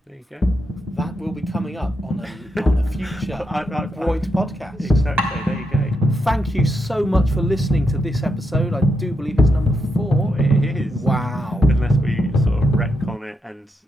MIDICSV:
0, 0, Header, 1, 2, 480
1, 0, Start_track
1, 0, Tempo, 560224
1, 362, Time_signature, 4, 2, 24, 8
1, 11299, End_track
2, 0, Start_track
2, 0, Title_t, "Taiko and cinematic ensemble drums"
2, 359, Note_on_c, 9, 41, 68
2, 361, Note_on_c, 9, 48, 58
2, 445, Note_off_c, 9, 41, 0
2, 447, Note_off_c, 9, 48, 0
2, 603, Note_on_c, 9, 48, 45
2, 689, Note_off_c, 9, 48, 0
2, 749, Note_on_c, 9, 48, 46
2, 835, Note_off_c, 9, 48, 0
2, 844, Note_on_c, 9, 48, 59
2, 930, Note_off_c, 9, 48, 0
2, 1085, Note_on_c, 9, 48, 43
2, 1170, Note_off_c, 9, 48, 0
2, 1228, Note_on_c, 9, 48, 45
2, 1314, Note_off_c, 9, 48, 0
2, 1327, Note_on_c, 9, 48, 57
2, 1412, Note_off_c, 9, 48, 0
2, 1559, Note_on_c, 9, 41, 55
2, 1566, Note_on_c, 9, 48, 41
2, 1644, Note_off_c, 9, 41, 0
2, 1652, Note_off_c, 9, 48, 0
2, 1705, Note_on_c, 9, 48, 41
2, 1791, Note_off_c, 9, 48, 0
2, 1804, Note_on_c, 9, 48, 60
2, 1890, Note_off_c, 9, 48, 0
2, 2188, Note_on_c, 9, 48, 41
2, 2273, Note_off_c, 9, 48, 0
2, 2279, Note_on_c, 9, 41, 85
2, 2281, Note_on_c, 9, 48, 59
2, 2365, Note_off_c, 9, 41, 0
2, 2367, Note_off_c, 9, 48, 0
2, 2525, Note_on_c, 9, 48, 42
2, 2611, Note_off_c, 9, 48, 0
2, 2666, Note_on_c, 9, 48, 44
2, 2752, Note_off_c, 9, 48, 0
2, 2762, Note_on_c, 9, 48, 53
2, 2847, Note_off_c, 9, 48, 0
2, 3007, Note_on_c, 9, 48, 41
2, 3093, Note_off_c, 9, 48, 0
2, 3148, Note_on_c, 9, 48, 43
2, 3234, Note_off_c, 9, 48, 0
2, 3241, Note_on_c, 9, 48, 58
2, 3327, Note_off_c, 9, 48, 0
2, 3482, Note_on_c, 9, 41, 64
2, 3483, Note_on_c, 9, 48, 43
2, 3568, Note_off_c, 9, 41, 0
2, 3568, Note_off_c, 9, 48, 0
2, 3623, Note_on_c, 9, 48, 49
2, 3709, Note_off_c, 9, 48, 0
2, 3722, Note_on_c, 9, 48, 68
2, 3808, Note_off_c, 9, 48, 0
2, 4110, Note_on_c, 9, 48, 46
2, 4196, Note_off_c, 9, 48, 0
2, 4200, Note_on_c, 9, 41, 80
2, 4200, Note_on_c, 9, 45, 75
2, 4201, Note_on_c, 9, 47, 73
2, 4202, Note_on_c, 9, 48, 66
2, 4286, Note_off_c, 9, 41, 0
2, 4286, Note_off_c, 9, 45, 0
2, 4286, Note_off_c, 9, 47, 0
2, 4288, Note_off_c, 9, 48, 0
2, 4438, Note_on_c, 9, 37, 58
2, 4442, Note_on_c, 9, 48, 50
2, 4446, Note_off_c, 9, 37, 0
2, 4446, Note_on_c, 9, 37, 63
2, 4528, Note_off_c, 9, 48, 0
2, 4531, Note_off_c, 9, 37, 0
2, 4588, Note_on_c, 9, 48, 48
2, 4674, Note_off_c, 9, 48, 0
2, 4686, Note_on_c, 9, 48, 61
2, 4771, Note_off_c, 9, 48, 0
2, 4917, Note_on_c, 9, 47, 80
2, 4918, Note_on_c, 9, 45, 81
2, 4926, Note_on_c, 9, 48, 46
2, 5003, Note_off_c, 9, 47, 0
2, 5004, Note_off_c, 9, 45, 0
2, 5011, Note_off_c, 9, 48, 0
2, 5069, Note_on_c, 9, 48, 50
2, 5154, Note_off_c, 9, 48, 0
2, 5154, Note_on_c, 9, 47, 84
2, 5162, Note_on_c, 9, 45, 80
2, 5164, Note_on_c, 9, 48, 67
2, 5240, Note_off_c, 9, 47, 0
2, 5247, Note_off_c, 9, 45, 0
2, 5250, Note_off_c, 9, 48, 0
2, 5401, Note_on_c, 9, 41, 54
2, 5403, Note_on_c, 9, 48, 42
2, 5486, Note_off_c, 9, 41, 0
2, 5489, Note_off_c, 9, 48, 0
2, 5546, Note_on_c, 9, 48, 50
2, 5632, Note_off_c, 9, 48, 0
2, 5640, Note_on_c, 9, 47, 86
2, 5641, Note_on_c, 9, 48, 62
2, 5643, Note_on_c, 9, 45, 82
2, 5726, Note_off_c, 9, 47, 0
2, 5726, Note_off_c, 9, 48, 0
2, 5729, Note_off_c, 9, 45, 0
2, 6028, Note_on_c, 9, 48, 49
2, 6113, Note_off_c, 9, 48, 0
2, 6118, Note_on_c, 9, 48, 58
2, 6123, Note_on_c, 9, 41, 75
2, 6126, Note_on_c, 9, 47, 54
2, 6127, Note_on_c, 9, 45, 56
2, 6204, Note_off_c, 9, 48, 0
2, 6208, Note_off_c, 9, 41, 0
2, 6212, Note_off_c, 9, 47, 0
2, 6213, Note_off_c, 9, 45, 0
2, 6264, Note_on_c, 9, 47, 63
2, 6273, Note_on_c, 9, 45, 57
2, 6350, Note_off_c, 9, 47, 0
2, 6358, Note_on_c, 9, 47, 55
2, 6359, Note_off_c, 9, 45, 0
2, 6361, Note_on_c, 9, 48, 41
2, 6369, Note_on_c, 9, 45, 56
2, 6443, Note_off_c, 9, 47, 0
2, 6447, Note_off_c, 9, 48, 0
2, 6455, Note_off_c, 9, 45, 0
2, 6502, Note_on_c, 9, 47, 55
2, 6507, Note_on_c, 9, 48, 45
2, 6508, Note_on_c, 9, 45, 57
2, 6588, Note_off_c, 9, 47, 0
2, 6593, Note_off_c, 9, 48, 0
2, 6594, Note_off_c, 9, 45, 0
2, 6599, Note_on_c, 9, 41, 56
2, 6600, Note_on_c, 9, 47, 63
2, 6602, Note_on_c, 9, 48, 59
2, 6608, Note_on_c, 9, 45, 62
2, 6684, Note_off_c, 9, 41, 0
2, 6685, Note_off_c, 9, 47, 0
2, 6688, Note_off_c, 9, 48, 0
2, 6694, Note_off_c, 9, 45, 0
2, 6743, Note_on_c, 9, 47, 61
2, 6748, Note_on_c, 9, 45, 59
2, 6829, Note_off_c, 9, 47, 0
2, 6834, Note_off_c, 9, 45, 0
2, 6834, Note_on_c, 9, 47, 57
2, 6840, Note_on_c, 9, 48, 42
2, 6844, Note_on_c, 9, 45, 58
2, 6920, Note_off_c, 9, 47, 0
2, 6926, Note_off_c, 9, 48, 0
2, 6930, Note_off_c, 9, 45, 0
2, 6978, Note_on_c, 9, 47, 60
2, 6984, Note_on_c, 9, 45, 62
2, 7064, Note_off_c, 9, 47, 0
2, 7069, Note_off_c, 9, 45, 0
2, 7080, Note_on_c, 9, 48, 62
2, 7165, Note_off_c, 9, 48, 0
2, 7317, Note_on_c, 9, 47, 75
2, 7321, Note_on_c, 9, 45, 87
2, 7323, Note_on_c, 9, 48, 44
2, 7403, Note_off_c, 9, 47, 0
2, 7407, Note_off_c, 9, 45, 0
2, 7409, Note_off_c, 9, 48, 0
2, 7466, Note_on_c, 9, 48, 44
2, 7552, Note_off_c, 9, 48, 0
2, 7557, Note_on_c, 9, 47, 85
2, 7558, Note_on_c, 9, 45, 83
2, 7564, Note_on_c, 9, 48, 64
2, 7643, Note_off_c, 9, 47, 0
2, 7644, Note_off_c, 9, 45, 0
2, 7649, Note_off_c, 9, 48, 0
2, 7812, Note_on_c, 9, 48, 40
2, 7897, Note_off_c, 9, 48, 0
2, 7953, Note_on_c, 9, 48, 48
2, 8039, Note_off_c, 9, 48, 0
2, 8040, Note_on_c, 9, 41, 96
2, 8043, Note_on_c, 9, 45, 86
2, 8043, Note_on_c, 9, 47, 83
2, 8052, Note_on_c, 9, 48, 67
2, 8126, Note_off_c, 9, 41, 0
2, 8128, Note_off_c, 9, 45, 0
2, 8128, Note_off_c, 9, 47, 0
2, 8137, Note_off_c, 9, 48, 0
2, 8279, Note_on_c, 9, 45, 86
2, 8279, Note_on_c, 9, 47, 83
2, 8290, Note_on_c, 9, 48, 47
2, 8364, Note_off_c, 9, 47, 0
2, 8365, Note_off_c, 9, 45, 0
2, 8376, Note_off_c, 9, 48, 0
2, 8435, Note_on_c, 9, 48, 52
2, 8520, Note_off_c, 9, 48, 0
2, 8532, Note_on_c, 9, 48, 69
2, 8617, Note_off_c, 9, 48, 0
2, 8664, Note_on_c, 9, 45, 92
2, 8665, Note_on_c, 9, 47, 89
2, 8750, Note_off_c, 9, 45, 0
2, 8751, Note_off_c, 9, 47, 0
2, 8773, Note_on_c, 9, 48, 53
2, 8859, Note_off_c, 9, 48, 0
2, 8905, Note_on_c, 9, 45, 94
2, 8909, Note_on_c, 9, 47, 90
2, 8917, Note_on_c, 9, 48, 52
2, 8991, Note_off_c, 9, 45, 0
2, 8995, Note_off_c, 9, 47, 0
2, 9001, Note_on_c, 9, 45, 90
2, 9002, Note_off_c, 9, 48, 0
2, 9007, Note_on_c, 9, 47, 95
2, 9014, Note_on_c, 9, 48, 67
2, 9087, Note_off_c, 9, 45, 0
2, 9092, Note_off_c, 9, 47, 0
2, 9099, Note_off_c, 9, 48, 0
2, 9255, Note_on_c, 9, 48, 53
2, 9340, Note_off_c, 9, 48, 0
2, 9393, Note_on_c, 9, 48, 54
2, 9479, Note_off_c, 9, 48, 0
2, 9479, Note_on_c, 9, 47, 88
2, 9483, Note_on_c, 9, 45, 89
2, 9489, Note_on_c, 9, 48, 69
2, 9564, Note_off_c, 9, 47, 0
2, 9569, Note_off_c, 9, 45, 0
2, 9574, Note_off_c, 9, 48, 0
2, 9726, Note_on_c, 9, 48, 46
2, 9812, Note_off_c, 9, 48, 0
2, 9871, Note_on_c, 9, 48, 50
2, 9956, Note_off_c, 9, 48, 0
2, 9957, Note_on_c, 9, 41, 91
2, 9958, Note_on_c, 9, 47, 88
2, 9962, Note_on_c, 9, 45, 84
2, 9963, Note_on_c, 9, 48, 76
2, 10042, Note_off_c, 9, 41, 0
2, 10043, Note_off_c, 9, 47, 0
2, 10048, Note_off_c, 9, 45, 0
2, 10048, Note_off_c, 9, 48, 0
2, 10197, Note_on_c, 9, 45, 85
2, 10197, Note_on_c, 9, 47, 86
2, 10203, Note_on_c, 9, 48, 53
2, 10283, Note_off_c, 9, 45, 0
2, 10283, Note_off_c, 9, 47, 0
2, 10288, Note_off_c, 9, 48, 0
2, 10346, Note_on_c, 9, 48, 50
2, 10431, Note_off_c, 9, 48, 0
2, 10442, Note_on_c, 9, 48, 74
2, 10528, Note_off_c, 9, 48, 0
2, 10577, Note_on_c, 9, 45, 95
2, 10584, Note_on_c, 9, 47, 93
2, 10662, Note_off_c, 9, 45, 0
2, 10670, Note_off_c, 9, 47, 0
2, 10675, Note_on_c, 9, 41, 69
2, 10680, Note_on_c, 9, 48, 50
2, 10761, Note_off_c, 9, 41, 0
2, 10765, Note_off_c, 9, 48, 0
2, 10813, Note_on_c, 9, 45, 88
2, 10823, Note_on_c, 9, 47, 84
2, 10823, Note_on_c, 9, 48, 49
2, 10899, Note_off_c, 9, 45, 0
2, 10908, Note_off_c, 9, 47, 0
2, 10909, Note_off_c, 9, 48, 0
2, 10910, Note_on_c, 9, 45, 91
2, 10917, Note_on_c, 9, 47, 81
2, 10917, Note_on_c, 9, 48, 70
2, 10996, Note_off_c, 9, 45, 0
2, 11003, Note_off_c, 9, 47, 0
2, 11003, Note_off_c, 9, 48, 0
2, 11157, Note_on_c, 9, 48, 53
2, 11243, Note_off_c, 9, 48, 0
2, 11299, End_track
0, 0, End_of_file